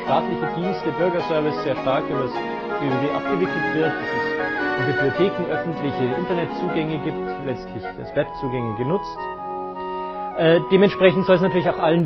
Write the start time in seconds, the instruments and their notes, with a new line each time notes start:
Already playing: harp D#3 F#3 D#4 F#4 F#5, trombone section F#3 A#3
0.00 harp A#4, violin section A#4
0.04 double bass section D#2, french horn section A#3, cello section A#3, viola section F#4, violin section D#5 F#5, flute A#5
0.41 cello section G#3, french horn section G#3, violin section G#4, clarinet A#4, cor anglais F#5, flute G#5
0.61 double bass section D#2, cello section F#3, french horn section F#3, violin section F#4 D#5 F#5, viola section A#4, flute F#5
0.81 cello section A#3, french horn section A#3, violin section A#4, flute A#5
0.98 double bass section D#2, harp D#3, clarinet A#4, violin section A#4 D#5, cor anglais F#5
1.05 harp D#4
1.10 harp G#4
1.18 double bass section D#2, trombone section D#3 G#3, cello section B3, french horn section B3, viola section G#4, violin section B4 D#5 G#5, flute B5
1.56 cello section D#4, french horn section D#4, clarinet G#4, violin section D#5, cor anglais D#5, flute D#6
1.75 double bass section D#2, cello section C#4, french horn section C#4, viola section F#4, violin section C#5 D#5 G#5, flute C#6
2.12 double bass section D#2, harp C#3, cello section B3, french horn section B3, clarinet G#4, violin section B4 D#5, cor anglais D#5, flute B5
2.19 harp F4
2.23 harp G#4
2.30 double bass section C#2, trombone section F3, french horn section A#3, cello section A#3, viola section F4, violin section A#4 F5, flute A#5
2.34 violin section G#5
2.69 french horn section G#3, cello section G#3, clarinet G#4, violin section G#4, cor anglais F5, flute G#5
2.87 double bass section C#2, cello section C#4, french horn section C#4, viola section A#4, violin section C#5 F5 G#5, flute C#6
3.08 viola section G#4
3.26 double bass section C#2, harp F#2, viola section F4, clarinet G#4, violin section C#5 F5, cor anglais F5
3.32 harp C#4
3.36 harp F#4
3.41 double bass section F#1, harp A#4, violin section G#5
3.45 timpani F#2, trombone section C#3 A#3, viola section D#4, cello section G#4, french horn section G#4, violin section C#5 A#5, flute G#6
3.64 double bass section F#1, violin section C#5 A#5
3.81 double bass section F#1, french horn section F#4, cello section F#4, clarinet C#5, violin section C#5 F#5 A#5, cor anglais F#5, flute F#6
4.01 double bass section F#1, cello section A#4, french horn section A#4, violin section C#5 A#5, flute A#6
4.21 double bass section F#1, violin section C#5 A#5
4.39 double bass section F#1, harp B2, cello section G#4, french horn section G#4, clarinet C#5, violin section C#5 G#5 A#5, cor anglais F#5, flute G#6
4.46 harp D4
4.50 harp F#4
4.55 harp B4, violin section F#5 B5, flute F#6
4.59 double bass section B1, trombone section D3 B3, viola section D4, french horn section F#4, cello section F#4, violin section D5
4.78 double bass section B1, viola section C#4, violin section D5 B5
4.95 double bass section B1, viola section D4, violin section D5 B5, clarinet D5, cor anglais F#5
5.15 double bass section B1, cello section D4, french horn section D4, violin section D5 B5, flute D6
5.34 double bass section B1, violin section D5 B5
5.53 double bass section B1, harp C#3, violin section D5 B5, clarinet D5, cor anglais F#5
5.59 harp C#4
5.64 harp F#4
5.68 cello section F#3, harp B4, violin section C#5 B5
5.73 double bass section C#2, trombone section C#3, french horn section F#3, violin section F#4, viola section F#4, flute F#5
5.92 double bass section C#2, violin section C#5 B5
6.11 double bass section C#2, harp C#3, cello section B3, french horn section B3, violin section B4 C#5 B5, clarinet B4, cor anglais G#5, flute B5
6.17 harp C#4
6.21 harp F4
6.26 cello section A#3, violin section A#4, harp B4
6.30 double bass section C#2, trombone section F3, french horn section A#3, viola section F4, violin section F5 B5, flute A#5
6.48 double bass section C#2, cello section G#3, french horn section G#3, violin section G#4 F5 B5, flute G#5
6.68 double bass section C#2, harp F#2, clarinet B4, violin section F5 B5, cor anglais F5
6.75 harp C#4
6.79 harp F#4
6.84 cello section F#3, french horn section F#3, violin section F#4 F#5 A#5, harp A#4, flute F#5
6.89 double bass section F#2, trombone section F#3 A#3, viola section F#4
7.08 double bass section F#2, violin section F#5 A#5
7.26 double bass section F#2, clarinet A#4, cor anglais F#5, violin section F#5 A#5
7.47 double bass section F#2, violin section F#5 A#5
7.65 double bass section F#2, violin section F#5 A#5
7.83 double bass section F#2, clarinet A#4, flute F5, cor anglais F#5, violin section F#5 A#5
8.02 harp E2, trombone section E3, clarinet G#4, flute E5, cor anglais G#5
8.23 harp B2, flute B5
8.42 harp E4
8.59 harp G#4, flute C#6
8.79 harp B4, flute B5
8.98 harp G#4
9.16 harp F#2, trombone section F#3, clarinet F#4, cor anglais D#5, flute A#5
9.36 harp C#3, flute G#5
9.56 harp C#4
9.74 clarinet F#4, harp F#4, cor anglais D#5, flute A#5
9.93 harp D#5
10.13 harp F#4, flute G#5
10.30 trombone section B2, harp B2, clarinet F#4, cor anglais D#5, flute F#5
10.51 harp F#3, flute B5
10.70 harp B3
10.88 harp F#4, flute C#6
11.07 harp D#5, flute B5
11.26 harp F#4
11.43 trombone section C#3, harp C#3, clarinet F#4, cor anglais A#4, flute A#5
11.64 harp A#3, flute F#5
11.83 harp F#4 C#5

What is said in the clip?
staatliche Dienste, Bürgerservice sehr stark über das WWW abgewickelt wird, dass es in Bibliotheken öffentliche Internetzugänge gibt, letztlich das Webzugänge genutzt. Äh, dementsprechend soll es natürlich auch allen